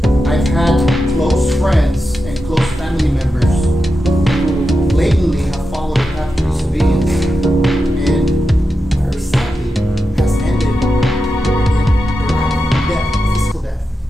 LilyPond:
<<
  \new Staff \with { instrumentName = "String section" } { \time 4/4 \key ees \minor \tempo 4 = 71 r1 | r1 | r1 | <ces' bes'' des'''>1 | }
  \new Staff \with { instrumentName = "FM electric piano" } { \time 4/4 \key ees \minor <aes ces' des' ges' ces''>16 r8 <aes ces' des' ges' ces''>8. <aes ces' des' ges' ces''>2~ <aes ces' des' ges' ces''>8 | <ges des' ees' f' bes'>8. <ges des' ees' f' des''>8. <ges des' ees' f' bes'>2~ <ges des' ees' f' bes'>8 | <ges des' ees' f' bes'>16 r8 <ges des' ees' f' bes'>8. <ges des' ees' f' bes'>2~ <ges des' ees' f' bes'>8 | <aes ces' des' ges' bes'>8. <aes ces' des' ges' ces''>8. <aes ces' des' ges' bes'>2~ <aes ces' des' ges' bes'>8 | }
  \new Staff \with { instrumentName = "Fretless electric bass" } { \clef bass \time 4/4 \key ees \minor des,16 des,8 des,16 r8 des,4 aes,,4 des,8 | ees,16 ees,8 ees,16 r8 ees,4 bes,,4 ees,8 | ees,16 ees,8 ees,16 r8 ees,4 des,16 r8. aes,8 | aes,,16 aes,,8 aes,,16 r8 aes,,4 ees,4 aes,,8 | }
  \new DrumStaff \with { instrumentName = "Drums" } \drummode { \time 4/4 <hh bd>16 hh16 hh16 hh16 <hh sn>16 hh16 hh16 hh16 <hh bd>16 hh16 hh16 hh16 <hh sn>16 hh16 hh16 hh16 | <hh bd>16 hh16 hh16 hh16 <hh sn>16 hh16 hh16 <hh bd>16 <hh bd>16 hh16 hh16 hh16 <hh sn>16 hh16 hh16 hh16 | <hh bd>16 hh16 hh16 hh16 <hh sn>16 hh16 hh16 hh16 <hh bd>16 hh16 hh16 hh16 <hh sn>16 hh16 hh16 hh16 | <hh bd>16 hh16 hh16 hh16 <hh sn>16 hh16 hh16 <hh bd>16 <hh bd>16 hh16 hh16 hh16 <hh sn>16 hh16 hh16 hh16 | }
>>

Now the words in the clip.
I've had close friends and close family members who blatantly have followed a path of disobedience and very sadly has ended in their life, in death, physical death,